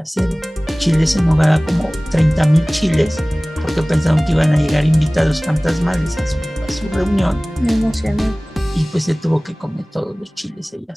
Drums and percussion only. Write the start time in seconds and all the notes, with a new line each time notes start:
0.19 kick, closed hi-hat
0.31 closed hi-hat
0.44 closed hi-hat
0.56 closed hi-hat
0.69 kick, snare, closed hi-hat
0.81 closed hi-hat
0.94 closed hi-hat
1.06 closed hi-hat
1.19 kick, closed hi-hat
1.31 closed hi-hat
1.44 closed hi-hat
1.56 closed hi-hat
1.69 kick, snare, closed hi-hat
1.81 closed hi-hat
1.94 closed hi-hat
2.06 closed hi-hat
2.19 kick, closed hi-hat
2.31 closed hi-hat
2.44 closed hi-hat
2.56 closed hi-hat
2.69 kick, snare, closed hi-hat
2.81 closed hi-hat
2.94 closed hi-hat
3.06 closed hi-hat
3.19 kick, closed hi-hat
3.31 closed hi-hat
3.44 closed hi-hat
3.56 closed hi-hat
3.69 kick, snare, closed hi-hat
3.81 closed hi-hat
3.94 closed hi-hat
4.06 closed hi-hat
4.19 kick, closed hi-hat
4.31 closed hi-hat
4.44 closed hi-hat
4.56 closed hi-hat
4.69 kick, snare, closed hi-hat
4.81 closed hi-hat
4.94 closed hi-hat
5.06 closed hi-hat
5.19 kick, closed hi-hat
5.31 closed hi-hat
5.44 closed hi-hat
5.56 closed hi-hat
5.69 kick, snare, closed hi-hat
5.81 closed hi-hat
5.94 closed hi-hat
6.06 closed hi-hat
6.19 kick, closed hi-hat
6.31 closed hi-hat
6.44 closed hi-hat
6.56 closed hi-hat
6.69 kick, snare, closed hi-hat
6.81 closed hi-hat
6.94 kick, closed hi-hat
7.06 closed hi-hat
7.19 kick, closed hi-hat
7.31 closed hi-hat
7.44 closed hi-hat
7.56 closed hi-hat
7.69 kick, snare, closed hi-hat
7.81 closed hi-hat
7.94 closed hi-hat
8.06 closed hi-hat
8.19 kick, snare
8.56 kick, crash